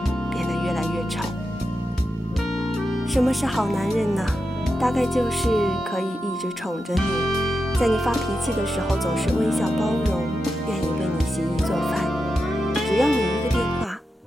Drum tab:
CC |------|------|------|x-----|
HH |xxxxxx|xxxxxx|xxx---|-xxxxx|
SD |---r--|---r--|------|---o--|
BD |o----o|o-o--o|o-o---|o-o--o|

CC |------|------|
HH |xxxxxx|xxxxxx|
SD |---o--|---o--|
BD |o-o--o|o-o--o|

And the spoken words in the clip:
变得越来越丑。”什么是好男人呢？大概就是可以一直宠着你，在你发脾气的时候总是微笑包容，愿意为你洗衣做饭，只要你一个电话，